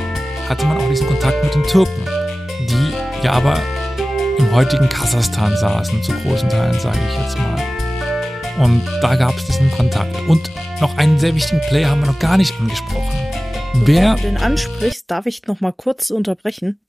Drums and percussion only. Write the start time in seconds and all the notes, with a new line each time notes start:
0.16 long guiro, maracas
0.37 maracas
0.58 short guiro, maracas
0.79 short guiro, maracas
1.01 long guiro, maracas
1.22 maracas
1.43 short guiro, maracas
1.64 short guiro, maracas
1.85 long guiro, maracas
2.06 maracas
2.27 short guiro, maracas
2.49 short guiro, maracas
2.69 long guiro, maracas
2.91 maracas
3.12 short guiro, maracas
3.34 short guiro, maracas
3.55 long guiro, maracas
3.76 maracas
3.97 short guiro, maracas
4.18 short guiro, maracas
4.39 long guiro, maracas
4.60 maracas
4.81 short guiro, maracas
5.03 short guiro, maracas
5.24 long guiro, maracas
5.46 maracas
5.67 short guiro, maracas
5.88 short guiro, maracas
6.09 long guiro, maracas
6.30 maracas
6.51 short guiro, maracas
6.73 short guiro, maracas
6.94 long guiro, maracas
7.15 maracas
7.37 short guiro, maracas
7.58 short guiro, maracas
7.79 long guiro, maracas
8.00 maracas
8.22 short guiro, maracas
8.43 short guiro, maracas
8.64 long guiro, maracas
8.86 maracas
9.07 short guiro, maracas
9.28 short guiro, maracas
9.50 long guiro, maracas
9.71 maracas
9.92 short guiro, maracas
10.13 short guiro, maracas
10.34 long guiro, maracas
10.76 short guiro, maracas
10.98 short guiro, maracas
11.19 long guiro, maracas
11.62 short guiro, maracas
11.84 short guiro, maracas
12.05 long guiro, maracas
12.47 short guiro, maracas
12.68 short guiro, maracas
12.89 long guiro, maracas
13.11 maracas
13.32 short guiro, maracas
13.53 short guiro, maracas
13.74 long guiro, maracas
13.96 maracas
14.17 short guiro, maracas
14.38 short guiro, maracas
14.59 long guiro, maracas
14.80 maracas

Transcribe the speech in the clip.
hatte man auch diesen Kontakt mit den Türken, die ja aber im heutigen Kasachstan saßen, zu großen Teilen, sage ich jetzt mal. Und da gab es diesen Kontakt. Und noch einen sehr wichtigen Player haben wir noch gar nicht angesprochen. Bevor Wer du den ansprichst, darf ich noch mal kurz unterbrechen?